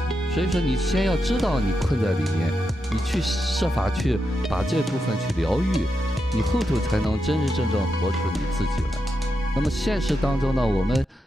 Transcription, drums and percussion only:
0.52 closed hi-hat medium
1.40 snare loud
1.40 closed hi-hat medium
1.82 kick loud
1.82 closed hi-hat medium
2.26 closed hi-hat medium
2.69 kick loud
2.69 closed hi-hat medium
2.84 closed hi-hat medium
2.92 cross-stick medium
2.98 closed hi-hat medium
3.13 snare loud
3.13 closed hi-hat soft
3.27 closed hi-hat soft
3.42 closed hi-hat soft
4.00 kick loud
4.00 closed hi-hat medium
4.87 snare loud
4.87 closed hi-hat medium
5.30 kick loud
5.30 closed hi-hat medium
5.74 closed hi-hat medium
6.17 kick loud
6.17 closed hi-hat medium
6.32 closed hi-hat medium
6.40 cross-stick medium
6.46 closed hi-hat medium
6.61 snare loud
6.61 closed hi-hat medium
6.75 closed hi-hat soft
6.90 closed hi-hat soft
7.04 kick loud
7.48 closed hi-hat medium
8.14 cross-stick medium
8.35 snare loud
8.35 closed hi-hat medium
8.78 kick loud
8.78 closed hi-hat soft
8.93 closed hi-hat medium
9.07 closed hi-hat medium
9.22 closed hi-hat medium
9.65 kick loud
9.65 closed hi-hat medium
10.09 snare loud
10.09 closed hi-hat medium
10.95 kick loud
10.95 closed hi-hat medium

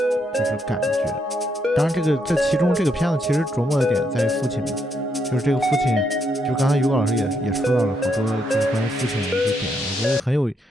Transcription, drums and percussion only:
0.11 shaker soft
0.35 shaker medium
0.45 shaker soft
0.59 shaker soft
0.83 shaker medium
0.93 shaker soft
1.07 shaker soft
1.31 shaker medium
1.41 shaker soft
1.55 shaker soft
1.79 shaker medium
1.89 shaker medium
2.03 shaker soft
2.27 shaker medium
2.37 shaker medium
2.51 shaker soft
2.75 shaker medium
2.85 shaker medium
2.99 shaker soft
3.23 shaker medium
3.33 shaker medium
3.47 shaker soft
3.71 shaker medium
3.81 shaker medium
3.95 shaker soft
4.19 shaker medium
4.29 shaker medium
4.43 shaker soft
4.67 shaker medium
4.77 shaker medium
4.91 shaker soft
5.15 shaker medium
5.25 shaker medium
5.39 shaker soft
5.63 shaker medium
5.73 shaker medium
5.87 shaker soft
6.11 shaker medium
6.21 shaker medium
6.35 shaker soft
6.59 shaker medium
6.69 shaker medium
6.83 shaker soft
7.07 shaker medium
7.17 shaker medium
7.31 shaker soft
7.55 shaker medium
7.65 shaker medium
7.79 shaker soft
8.03 shaker medium
8.13 shaker medium
8.27 shaker soft
8.51 shaker medium
8.61 shaker medium
8.75 shaker soft
8.99 shaker medium
9.09 shaker medium
9.23 shaker soft
9.47 shaker medium

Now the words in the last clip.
就是感觉？当然，这个这其中这个片子其实琢磨的点在于父亲嘛，就是这个父亲，就刚才于果老师也也说到了好多就是关于父亲的一些点，我觉得很有